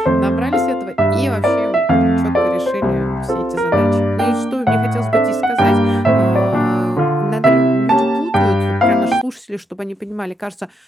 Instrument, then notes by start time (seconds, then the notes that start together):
grand piano
0.06 F2 A3 C5
0.53 C4 F4 A4 F5
0.98 G2 E5
1.43 C4 E4 A#4 D5
1.74 E5
1.89 F2 A3 F5
2.35 C4 F4 A4 D5
2.66 C5
2.82 C2
3.28 C4 F4 A4
3.57 A#4
3.72 G2 A#3 D5
4.19 A#3 D4 A#4 G5
4.67 A2 F#5
5.13 C4 D4 A4 E5
5.43 F#5
5.58 G2 A#3 G5
6.05 A2 C4 E5
6.36 D5
6.52 A#2 D4
6.97 D3 F4
7.44 C3 E4 E5
7.89 A#3 C#4 G4 A5
8.34 G2 G5
8.81 A#3 C4 E4 F5
9.12 G5